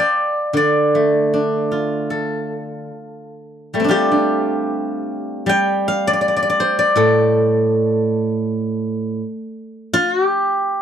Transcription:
guzheng
Already playing: C5 F5 G5 A5 C6 D6
0.00 D5
0.53 D3 D5
0.95 A3
1.34 D4
1.72 F4
2.10 A4
3.74 G3 A3
3.80 C4
3.84 D4
3.88 G3 F4 G4
4.12 D4
5.46 G3 G5
5.88 F5
6.07 D5
6.13 D5
6.21 D5
6.28 D5
6.36 D5
6.42 D5
6.50 D5
6.60 C5
6.79 D5
6.96 A2 A4
9.93 F4
10.12 F#4
10.24 G4

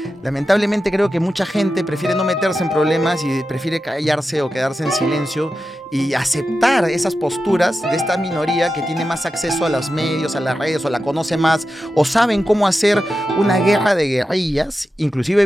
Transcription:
steel-string acoustic guitar
0.05 F3
0.38 A4
0.55 A3
1.04 C3
1.39 D5
1.54 E3
1.89 D3
2.03 C3 D#5
2.37 G4
2.52 G3 G5
2.70 D#5
2.87 A#4
3.03 G3 C5
3.54 G3
4.03 C3
4.35 G4
4.51 G3
4.85 G4 D#5
5.00 G3 E4 C5
5.17 C5
5.51 G3
5.99 F3
6.33 F4
6.48 A3
6.99 F3
7.31 A4
7.49 A3
7.81 F4 F5
7.97 F3 G5
8.16 F5
8.31 C5 F5
8.47 F4 G5
8.66 F5
8.82 F5
8.96 C4 G5
9.16 F5
9.34 F5
9.47 E3 G5
9.65 F5
9.81 D3 E5
9.99 C3 G3 C4 E4
10.33 E4
10.49 G3
10.99 G3
11.33 E4
11.48 G3
11.81 E4
11.96 C3
12.30 E4
12.46 G3
12.94 G3 D5
13.10 A4
13.28 E4 G4
13.44 B2 D5
13.60 A4
13.75 A2 G4

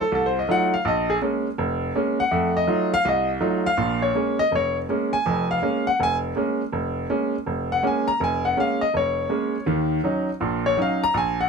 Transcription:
grand piano
0.00 A4
0.12 C2 A4
0.26 C5
0.39 D#5
0.48 F#3 A3 D#4 F4 F#5
0.74 F5
0.85 A#1 D#5
1.10 G#4
1.22 G#3 A#3 C#4
1.58 F1
1.95 G#3 A#3 C#4
2.20 F#5
2.31 F2 A3
2.57 D#5
2.67 F#3 A3 D#4 F4
2.94 F5
3.05 C2 D#5
3.40 F#3 A3 D#4 F4
3.66 F5
3.77 A#1 A#2
4.02 C#5
4.15 G#3 A#3 C#4
4.39 D#5
4.52 F1 C#5
4.89 G#3 A#3 C#4
5.13 G#5
5.26 F1 F2
5.51 F5
5.62 G#3 A#3 C#4
5.87 F#5
6.00 F1 G#5
6.36 G#3 A#3 C#4
6.72 F1
7.10 G#3 A#3 C#4
7.46 F1
7.72 F#5
7.83 G#3 A#3 C#4
7.87 G#5
8.08 A#5
8.20 F1 G#5
8.45 F#5
8.57 G#3 A#3 C#4 F5
8.81 D#5
8.94 F1 C#5
9.29 G#3 A#3 C#4
9.66 D#2 D#3
10.04 F#3 C#4 D#4
10.40 A#1 A#2
10.66 C#5
10.77 F#3 C#4 D#4
10.82 F5
11.04 A#5
11.14 A#1 G#5
11.41 F#5

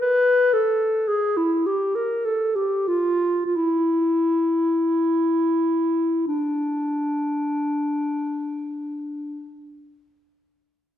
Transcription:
clarinet
0.01 B4
0.53 A4
1.08 G#4
1.37 E4
1.66 G4
1.96 A#4
2.25 A4
2.56 G4
2.88 F4
3.46 F4
3.56 E4
6.28 D4

